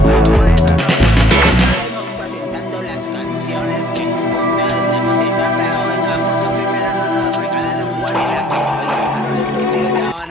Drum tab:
CC |------------------------------------------------|x-----------------------------------------------|------------------------------------------------|------------------------------------------------|
HH |------x-----------x--x--------x-----------x-----|------------------------------------------------|------------------------------------------------|------------------------------------------------|
SH |---------------x--------------------x-----------|------------------------------------------------|---------------x--------------------x-----------|------------------------------------------------|
SD |---------------------o--o---o---o---o---o---o---|------------------------------------------------|------------------------------------------------|------------------------------------------------|
BD |---------o--------------------------------------|------------------------------------------------|------------------------------------------------|------------------------------------------------|

CC |------------------------------------------------|------------------------------------------------|
HH |------------------------------------------------|------------------------------------------------|
SH |---------------x--------------------x-----------|------------------------------------------------|
SD |------------------------------------------------|------------------------------------------------|
BD |------------------------------------------------|------------------------------------------------|